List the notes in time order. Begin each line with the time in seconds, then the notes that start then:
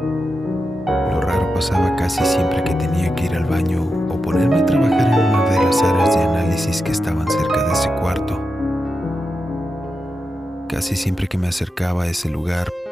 Already playing: D#2 B2 D#4 F#4 B4 D#5
0.01 D#3
0.45 F#3
0.87 C#2 F#4 A#4 C#5 F#5
1.30 A#2 A#4 A#5
1.75 C#3 G#4 G#5
2.18 C#4 F#4 B4 C#5 F#5
2.64 D#2
3.06 B2
3.49 D#3
3.92 F#3
4.32 F#2 C#4 F#4 A4 C#5
4.51 D#4 D#5
4.73 C#3 E4 E5
4.92 F#5
4.96 F#4
5.12 A5
5.17 A3 A4
5.34 C#5 C#6
5.57 C#3 B4 B5
5.77 A5
5.82 A4
6.00 G#2 G#4 C#5 E5 G#5
6.43 E3
6.85 G#2
7.27 D#3 C5 C6
7.50 D#5 D#6
7.70 C#2 C#5 E5 G#5 C#6
8.14 G#2
8.59 C#3
9.03 E3
9.48 C#3